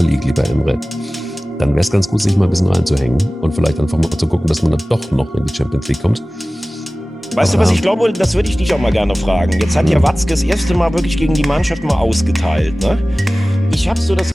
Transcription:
Already playing: ambient pad A#3 D#4 G4 C#5, synth texture F4 F5
0.36 closed hi-hat
0.45 closed hi-hat
0.82 closed hi-hat
0.90 ambient pad C5, closed hi-hat
1.14 closed hi-hat
1.37 closed hi-hat
1.82 closed hi-hat
2.20 closed hi-hat
2.27 tine electric piano C4 G4, closed hi-hat
2.47 tine electric piano A#4
2.74 ambient pad C#6, closed hi-hat
2.97 closed hi-hat
3.20 closed hi-hat
3.66 closed hi-hat
4.03 closed hi-hat
4.12 closed hi-hat
4.48 closed hi-hat
4.56 ambient pad A#3 D#4 G4, closed hi-hat
4.79 closed hi-hat
5.02 closed hi-hat
5.48 closed hi-hat
5.85 closed hi-hat
5.94 closed hi-hat
6.40 ambient pad C5, closed hi-hat
6.63 closed hi-hat
6.86 closed hi-hat
7.23 closed hi-hat
7.31 tine electric piano A#3, closed hi-hat
7.51 tine electric piano C#4
7.65 tine electric piano D#4
7.69 closed hi-hat
7.77 closed hi-hat
8.15 closed hi-hat
8.22 sub bass A#1, ambient pad A#3 C#4 G4 C5, kick, closed hi-hat, sub drop
8.46 closed hi-hat
8.69 tine electric piano G3, finger snap, closed hi-hat, claves
8.92 kick
9.14 sub bass F1, closed hi-hat
9.37 sub bass D#2
9.52 closed hi-hat, claves
9.60 tine electric piano F3, finger snap, closed hi-hat
10.06 sub bass A#1, kick, closed hi-hat
10.29 closed hi-hat
10.52 finger snap, closed hi-hat, claves
10.75 kick
10.97 sub bass G1, closed hi-hat
11.20 sub bass F1
11.35 closed hi-hat
11.44 finger snap, closed hi-hat
11.58 kick, claves
11.67 claves
11.89 sub bass D#2, tine electric piano G3, ambient pad D#4 C#5, kick, closed hi-hat
12.13 closed hi-hat
12.35 finger snap, closed hi-hat, claves
12.58 kick
12.80 sub bass A#1, closed hi-hat
13.18 sub bass G2, closed hi-hat, claves
13.27 tine electric piano A#3, finger snap, closed hi-hat
13.72 sub bass D#2, ambient pad C5, kick, closed hi-hat
13.96 closed hi-hat
14.19 finger snap, closed hi-hat, claves

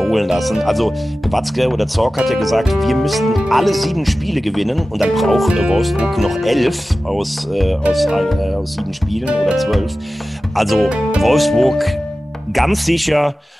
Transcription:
Already playing: upright bass D2, oud C4, ney C5
0.30 upright bass D2, oud C4, ney C5
0.53 upright bass D2, oud D4, ney D5
1.24 upright bass D2, tombak dum
1.71 tombak tek
1.94 upright bass D2, tombak dum
2.07 tombak ka
2.18 oud C4, ney C5, tombak ka
2.42 ney A4, tombak tek
2.65 upright bass D2, oud G3, ney G4, tombak dum
3.11 oud A3, ney A4, tombak tek
3.35 upright bass D2, oud G3, ney G4, tombak dum
3.47 oud G3, tombak ka
3.54 oud G3
3.60 oud G3, tombak ka
3.68 oud G3
3.74 oud G3
3.83 tombak tek
4.07 upright bass D2, tombak dum
4.54 tombak tek
4.78 upright bass D2, tombak dum
5.01 oud A3, ney A4, tombak ka
5.24 ney G4, tombak tek
5.47 upright bass D2, oud F3, ney F4, tombak dum
5.94 ney G4, tombak tek
5.99 oud G3
6.17 upright bass D2, ney F4, tombak dum
6.22 oud F3
6.31 tombak ka
6.43 tombak tek
6.55 tombak ka
6.67 tombak tek
6.79 tombak ka
6.90 upright bass D2, tombak dum
7.38 tombak tek
7.60 upright bass D2, tombak dum
7.72 tombak ka
7.83 oud D4, ney D5, tombak ka
8.07 oud A#3, ney A#4, tombak tek
8.31 upright bass D2, tombak dum
8.78 tombak tek
9.01 upright bass D2, tombak dum
9.14 tombak ka
9.25 oud D4, ney D5, tombak ka
9.48 oud C4, ney C5, tombak tek
9.73 upright bass D2, tombak dum
10.20 tombak tek
10.44 upright bass D2, tombak dum
10.57 tombak ka
10.69 oud C4, ney C5, tombak ka
10.91 oud A3, ney A4, tombak tek
11.14 upright bass D2, oud D4, ney D5, tombak dum
11.40 tombak ka
11.62 tombak tek
11.87 upright bass D2, tombak dum
11.99 tombak ka
12.35 tombak tek
12.58 upright bass D2
13.05 upright bass D2

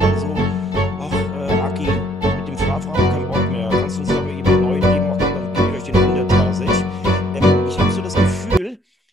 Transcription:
Already playing: harp F#3, music box F5
0.00 double bass section F#1, cello section F#2, harp F#2, french horn section A3 A4, violin section A4 C#5, viola section A4, music box G#5
0.37 double bass section F#1, cello section F#2, harp F#2, violin section A4 C#5, viola section A4
0.74 double bass section F#1, cello section F#2, harp F#3, violin section A4 C#5, viola section A4
1.12 double bass section F#1, cello section F#2, harp F#2, violin section A4 C#5, viola section A4
1.49 double bass section F#1, cello section F#2, harp F#2, french horn section A3 A4, violin section A4 C#5, viola section A4, music box F#5
1.86 double bass section F#1, harp F#2, cello section F#2, violin section A4 C#5, viola section A4
2.23 double bass section F#1, cello section F#2, harp F#2, violin section A4 C#5, viola section A4
2.59 double bass section F#1, harp F#2, cello section F#2, violin section A4 C#5, viola section A4
2.96 double bass section F#1, cello section F#2, harp F#2, timpani F#2, french horn section B3 F#4, viola section F#4, violin section B4 D5
3.34 double bass section F#1, cello section F#2, harp F#2, viola section F#4, violin section B4 D5
3.71 double bass section F#1, cello section F#2, harp F#3, viola section F#4, violin section B4 D5
4.08 double bass section F#1, cello section F#2, harp F#2, viola section F#4, violin section B4 D5
4.45 double bass section F#1, cello section F#2, harp F#2, french horn section B3 F#4, viola section F#4, violin section B4 D5
4.82 double bass section F#1, cello section F#2, harp F#2, viola section F#4, violin section B4 D5, music box D5
5.19 double bass section F#1, harp F#2, cello section F#2, viola section F#4, violin section B4 D5
5.56 double bass section F#1, cello section F#2, harp F#2, viola section F#4, violin section B4 D5
5.94 double bass section F#1, cello section F#2, harp F#2, french horn section B3 F#4, viola section F#4, violin section B4 D5
6.30 double bass section F#1, cello section F#2, harp F#2, viola section F#4, violin section B4 D5
6.67 double bass section F#1, cello section F#2, harp F#3, viola section F#4, violin section B4 D5
7.05 double bass section F#1, cello section F#2, harp F#2, viola section F#4, violin section B4 D5
7.42 double bass section F#1, cello section F#2, harp F#2, french horn section B3 F#4, viola section F#4, violin section B4 D5
7.78 double bass section F#1, harp F#2, cello section F#2, viola section F#4, violin section B4 D5
8.15 double bass section F#1, harp F#2, cello section F#2, viola section F#4, violin section B4 D5
8.52 double bass section F#1, cello section F#2, harp F#2, viola section F#4, violin section B4 D5

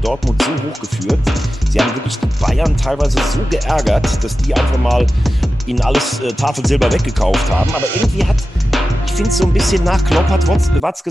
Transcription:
0.05 closed hi-hat
0.23 808-style bass G1, closed hi-hat, mid tom
0.27 closed hi-hat
0.40 snare, closed hi-hat
0.58 closed hi-hat, mid tom
0.75 closed hi-hat
0.84 shaker
0.92 closed hi-hat, mid tom
1.01 shaker
1.09 kick, closed hi-hat
1.19 mid tom
1.27 kick, snare, closed hi-hat
1.30 closed hi-hat
1.32 closed hi-hat
1.35 kick, closed hi-hat, shaker
1.37 closed hi-hat
1.40 closed hi-hat
1.42 closed hi-hat
1.44 closed hi-hat, mid tom
1.53 shaker
1.62 808-style bass G1, closed hi-hat
1.66 closed hi-hat
1.79 snare, closed hi-hat, mid tom
1.88 shaker
1.96 closed hi-hat
2.06 mid tom
2.14 closed hi-hat
2.23 kick
2.31 closed hi-hat
2.34 closed hi-hat
2.37 closed hi-hat
2.39 808-style bass F1, closed hi-hat, mid tom
2.41 closed hi-hat
2.43 closed hi-hat
2.46 closed hi-hat
2.48 808-style bass F1, kick, closed hi-hat, mid tom
2.65 kick, closed hi-hat
2.75 mid tom
2.83 closed hi-hat
3.00 808-style bass F1, closed hi-hat
3.05 closed hi-hat
3.09 mid tom
3.17 808-style bass D#1, snare, closed hi-hat
3.35 808-style bass F1, closed hi-hat, mid tom
3.52 closed hi-hat
3.61 shaker
3.69 closed hi-hat, mid tom
3.79 shaker
3.87 kick, closed hi-hat
3.96 mid tom
4.04 kick, snare, closed hi-hat
4.13 kick, shaker
4.22 closed hi-hat
4.31 mid tom, shaker
4.39 808-style bass F1, closed hi-hat
4.44 closed hi-hat
4.56 808-style bass C2, snare, closed hi-hat, mid tom
4.74 closed hi-hat
4.91 closed hi-hat, mid tom
5.00 kick
5.08 closed hi-hat
5.18 mid tom
5.26 kick, closed hi-hat
5.43 kick, closed hi-hat
5.52 mid tom
5.60 closed hi-hat
5.78 808-style bass F1, closed hi-hat, mid tom
5.82 closed hi-hat
5.95 snare, closed hi-hat
6.12 closed hi-hat, mid tom
6.30 closed hi-hat
6.39 mid tom, shaker
6.47 closed hi-hat
6.56 shaker
6.64 kick, closed hi-hat
6.74 mid tom
6.82 kick, snare, closed hi-hat
6.91 kick, shaker
6.99 closed hi-hat, mid tom
7.08 shaker
7.16 808-style bass F1, closed hi-hat
7.21 closed hi-hat
7.34 snare, closed hi-hat, mid tom, reverse cymbal
7.43 shaker
7.51 808-style bass F2, kick, closed hi-hat
7.61 mid tom
7.69 closed hi-hat
7.86 closed hi-hat
7.95 mid tom
8.03 808-style bass G1, synth texture F3 F4, kick, closed hi-hat, mid tom
8.21 kick, closed hi-hat
8.30 mid tom
8.38 closed hi-hat
8.55 808-style bass G1
8.60 closed hi-hat
8.65 mid tom
8.72 808-style bass F1, snare, closed hi-hat
8.90 808-style bass G1, closed hi-hat, mid tom
9.08 closed hi-hat
9.17 shaker
9.25 closed hi-hat, mid tom
9.34 shaker
9.42 kick, closed hi-hat
9.51 mid tom
9.59 kick, snare, closed hi-hat
9.68 kick, shaker
9.77 closed hi-hat
9.86 mid tom, shaker
9.94 808-style bass G1, closed hi-hat
9.99 closed hi-hat
10.11 808-style bass D2, snare, mid tom
10.16 closed hi-hat
10.29 closed hi-hat
10.46 closed hi-hat, mid tom
10.55 kick
10.63 closed hi-hat
10.72 mid tom

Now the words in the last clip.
Dortmund so hochgeführt. Sie haben wirklich die Bayern teilweise so geärgert, dass die einfach mal ihnen alles äh, Tafelsilber weggekauft haben. Aber irgendwie hat, ich finde so ein bisschen nach Klopp hat Watzke